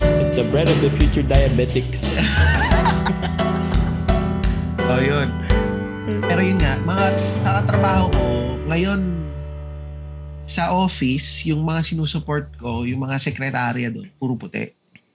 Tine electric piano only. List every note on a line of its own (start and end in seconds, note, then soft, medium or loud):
0.00 0.26 D2 loud
0.50 0.64 D2 loud
0.66 0.94 D2 loud
1.01 1.28 C#2 medium
1.34 1.62 D2 loud
1.69 1.97 B1 medium
2.03 2.31 C#2 loud
2.37 2.65 D2 medium
2.71 2.99 E2 medium
3.22 3.36 E2 medium
3.40 3.68 E2 medium
3.74 4.02 E2 medium
4.08 4.37 E2 medium
4.44 4.72 E2 medium
4.79 5.08 E2 medium
5.14 5.43 E2 medium
5.50 5.79 G2 medium
6.05 6.19 G2 medium
6.23 6.53 G2 medium
6.60 6.90 G2 medium
6.98 7.29 G2 medium
7.36 7.67 G2 medium
7.75 8.06 G2 medium
8.13 12.76 D2 medium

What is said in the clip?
it's the bread of the future diabetics. So, yun. Pero yun nga, mga sa trabaho ko, ngayon sa office, yung mga sinusuport ko, yung mga sekretarya doon, puro puti.